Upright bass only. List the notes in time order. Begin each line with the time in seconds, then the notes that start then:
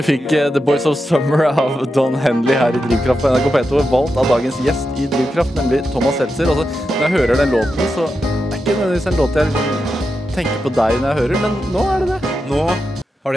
2.90 F1
3.28 G#1
3.63 G1
3.72 G#1
3.79 A#1
4.08 G#1
4.23 A#1
4.52 A#1
4.59 C2
4.67 C#2
5.04 D#2
5.41 C#2
5.49 D#2
5.56 F2
5.85 D#2
6.01 F2
6.29 C2
6.37 C#2
6.45 D#2
6.82 F2
7.18 D#2
7.26 F2
7.34 D#2
7.48 muted upright bass stroke
7.63 C#2
7.78 D#2
8.07 F1
8.15 G1
8.23 G#1
8.59 C2
8.95 G1
9.03 G#1
9.11 A#1
9.40 G#1
9.55 G#2
9.83 D#2
10.01 G#1
10.29 D#2
10.44 G#2
10.73 D#2
10.89 G#1
11.18 C2
11.62 C2
11.78 C#2
12.06 G#1
12.22 C#3
12.52 G#1
12.67 G#1
12.96 C2